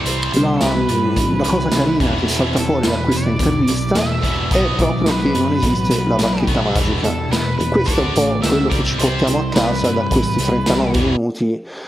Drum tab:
HH |xxxxxxxx|xxxxxxxx|xxxxxxxx|xxxxxxxx|
TB |--x---x-|--x---x-|--x---x-|--x---x-|
SD |--o---o-|--o---o-|--o---o-|--o---o-|
BD |----o--o|----o--o|oo--o--o|o---o--o|

HH |xxxxxxxx|
TB |--x---x-|
SD |--o---o-|
BD |----o--o|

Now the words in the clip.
la, la, cosa carina che salta fuori da questa intervista è proprio che non esiste la bacchetta magica. E questo è un po' quello che ci portiamo a casa da questi 39 minuti